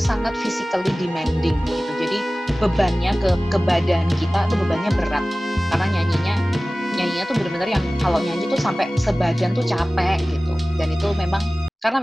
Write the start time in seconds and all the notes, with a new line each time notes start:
Already playing: B3 D#4 G#4 A#4
0.04 B3 G#4 A#4 A#5, kick, closed hi-hat
0.44 B3 D#4 G#4 A#4, closed hi-hat
0.85 snare, closed hi-hat
1.24 D#2 B3 D#4 G#4, closed hi-hat
1.28 A#4
1.50 kick
1.63 B3 D#4, open hi-hat
1.67 G#4 B4
2.07 closed hi-hat
2.48 A#1, snare, closed hi-hat
2.73 snare
2.88 closed hi-hat
3.10 G#3 C4 F4, closed hi-hat
3.14 G#4
3.28 F2 F5 C6, kick, closed hi-hat
3.67 G#3 C4 F4, closed hi-hat
3.71 G#4, snare
4.10 snare, closed hi-hat
4.34 closed hi-hat
4.48 G#3 C4 F4 G#4, snare, closed hi-hat
4.52 G#4
4.74 A#4
4.86 G#3 C4
4.91 F4 G#4 C5, kick, closed hi-hat
5.31 closed hi-hat
5.56 F2
5.72 F#2, snare, closed hi-hat
6.12 A#4, snare, closed hi-hat
6.35 G#3 B3 C#4, closed hi-hat
6.39 F4
6.53 B4 C#6, snare, closed hi-hat
6.92 G#3 B3 C#4, closed hi-hat
6.96 F4
7.34 snare, closed hi-hat
7.73 C#2 G#3 B3 C#4, snare, closed hi-hat
7.77 F4
7.99 snare, closed hi-hat
8.11 G#3 B4
8.16 C#4 F4, open hi-hat
8.56 snare, closed hi-hat
8.97 A#2, kick, closed hi-hat
9.38 closed hi-hat
9.60 D#4 F4 F#4 A#4, closed hi-hat
9.74 A#3 D#4 F5
9.78 D#2 F4 D#6, closed hi-hat
9.82 F#4
10.19 snare, closed hi-hat
10.59 closed hi-hat
10.84 closed hi-hat
11.00 snare, closed hi-hat
11.40 closed hi-hat